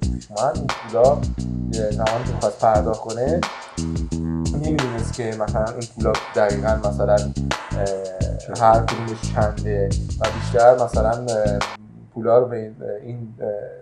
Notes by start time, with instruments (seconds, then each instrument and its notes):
0.02 fretless electric bass B1, kick, shaker
0.21 shaker
0.37 shaker
0.55 fretless electric bass B1, kick, shaker
0.70 clap, shaker
0.89 shaker
1.04 fretless electric bass B1, shaker
1.23 kick, shaker
1.38 fretless electric bass B1, shaker
1.73 shaker
1.91 fretless electric bass B1, shaker
2.07 clap, shaker
2.25 fretless electric bass F#1, shaker
2.41 shaker
2.59 shaker
2.75 fretless electric bass E2, kick, shaker
2.93 shaker
3.09 shaker
3.27 fretless electric bass E2, shaker
3.44 clap, shaker
3.62 shaker
3.78 fretless electric bass E2, shaker
3.96 kick, shaker
4.11 fretless electric bass E2, shaker
4.46 kick, shaker
4.64 fretless electric bass E2, kick, shaker
4.79 clap, shaker
4.98 fretless electric bass E1, shaker
5.13 shaker
5.32 shaker
5.48 fretless electric bass C#2, kick, shaker
5.67 shaker
5.81 shaker
6.00 fretless electric bass C#2, kick, shaker
6.15 clap, shaker
6.34 shaker
6.49 fretless electric bass C#2, shaker
6.68 kick, shaker
6.83 fretless electric bass C#2, shaker
7.17 shaker
7.36 fretless electric bass C#2, shaker
7.52 clap, shaker
7.71 fretless electric bass G#1, shaker
7.86 shaker
8.05 shaker
8.21 fretless electric bass A1, kick, shaker
8.40 shaker
8.55 shaker
8.73 fretless electric bass A1, shaker
8.89 clap, shaker
9.07 shaker
9.23 fretless electric bass A1, shaker
9.41 kick, shaker
9.57 fretless electric bass A1, shaker
9.91 kick, shaker
10.09 fretless electric bass E1, kick, shaker
10.25 clap, shaker
10.43 fretless electric bass A1, shaker
10.59 shaker
10.78 shaker
10.93 fretless electric bass B1, kick, shaker
11.12 shaker
11.28 shaker
11.45 fretless electric bass B1, shaker
11.62 clap, shaker